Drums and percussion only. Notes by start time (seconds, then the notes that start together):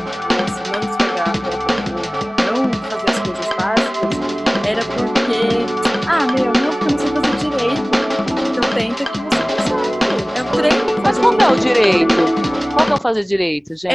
0.06 snare
0.12 closed hi-hat
0.22 closed hi-hat
0.30 snare, closed hi-hat
0.39 cross-stick, snare, high conga
0.47 kick, closed hi-hat
0.56 snare
0.65 closed hi-hat
0.74 cross-stick
0.82 kick, closed hi-hat, high conga
0.99 snare, closed hi-hat
1.08 cross-stick, snare
1.17 closed hi-hat
1.25 closed hi-hat, high conga
1.34 kick, closed hi-hat
1.43 snare
1.51 closed hi-hat
1.61 closed hi-hat
1.69 snare, closed hi-hat
1.77 cross-stick, snare, high conga
1.86 kick, closed hi-hat
1.96 snare
2.03 closed hi-hat
2.13 snare
2.21 kick, closed hi-hat, high conga
2.38 snare, closed hi-hat
2.47 cross-stick
2.55 closed hi-hat
2.64 high conga
2.73 kick, closed hi-hat
2.82 snare
2.90 closed hi-hat
2.99 closed hi-hat
3.07 snare, closed hi-hat
3.16 cross-stick, snare, high conga
3.25 kick, closed hi-hat
3.34 snare
3.42 closed hi-hat
3.51 cross-stick
3.59 kick, closed hi-hat, high conga
3.76 snare, closed hi-hat
3.86 cross-stick
3.94 closed hi-hat
4.03 high conga
4.12 kick, closed hi-hat
4.20 snare
4.29 closed hi-hat
4.38 closed hi-hat
4.46 snare, closed hi-hat
4.55 cross-stick, snare, high conga
4.63 kick, closed hi-hat
4.73 snare
4.81 closed hi-hat
4.89 snare
4.98 kick, closed hi-hat, high conga
5.07 closed hi-hat
5.15 snare, closed hi-hat
5.25 cross-stick
5.33 closed hi-hat
5.42 high conga
5.50 kick, closed hi-hat
5.59 snare
5.68 closed hi-hat
5.77 closed hi-hat
5.85 snare, closed hi-hat
5.94 cross-stick, snare, high conga
6.02 kick, closed hi-hat
6.11 snare
6.20 closed hi-hat
6.29 cross-stick
6.37 kick, closed hi-hat, high conga
6.54 snare, closed hi-hat
6.64 cross-stick, snare
6.71 closed hi-hat
6.81 closed hi-hat, high conga
6.89 kick, closed hi-hat
6.99 snare
7.06 closed hi-hat
7.16 closed hi-hat
7.23 snare, closed hi-hat
7.32 cross-stick, snare, high conga
7.41 kick, closed hi-hat
7.50 snare
7.58 closed hi-hat
7.67 snare
7.76 kick, closed hi-hat, high conga
7.84 closed hi-hat
7.93 snare, closed hi-hat
8.02 cross-stick
8.10 snare, closed hi-hat
8.19 high conga
8.27 kick, closed hi-hat
8.37 snare, closed hi-hat
8.45 snare, closed hi-hat
8.53 closed hi-hat
8.62 snare, closed hi-hat
8.71 cross-stick, snare, high conga
8.79 kick, closed hi-hat
8.89 snare
8.97 closed hi-hat
9.06 cross-stick
9.14 kick, closed hi-hat, high conga
9.32 snare, closed hi-hat
9.41 cross-stick
9.48 snare, closed hi-hat
9.58 cross-stick, snare, closed hi-hat, high conga
9.66 kick, closed hi-hat
9.77 snare
9.84 closed hi-hat
9.93 closed hi-hat
10.01 snare, closed hi-hat
10.10 cross-stick, snare, high conga
10.19 kick, closed hi-hat
10.27 snare
10.36 closed hi-hat
10.45 snare
10.53 kick, closed hi-hat, high conga
10.63 closed hi-hat
10.70 snare, closed hi-hat
10.80 cross-stick
10.88 closed hi-hat
10.97 high conga
11.04 kick, closed hi-hat
11.15 snare
11.23 closed hi-hat
11.32 closed hi-hat
11.40 snare, closed hi-hat
11.49 cross-stick, snare, high conga
11.57 kick, closed hi-hat
11.67 snare
11.74 closed hi-hat
11.84 cross-stick
11.92 kick, closed hi-hat, high conga
12.10 snare, closed hi-hat
12.18 cross-stick, snare
12.27 closed hi-hat
12.37 closed hi-hat, high conga
12.44 kick, closed hi-hat
12.53 snare
12.61 closed hi-hat
12.71 closed hi-hat
12.78 snare, closed hi-hat
12.88 cross-stick, snare, high conga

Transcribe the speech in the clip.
uma louça, não esfregar a própria roupa, não fazer as coisas básicas, era porque, ah, meu, não, porque eu não sei fazer direito. Então tenta que você consegue. É o treino que faz Mas qual é o direito? Qual que é o fazer direito, gente?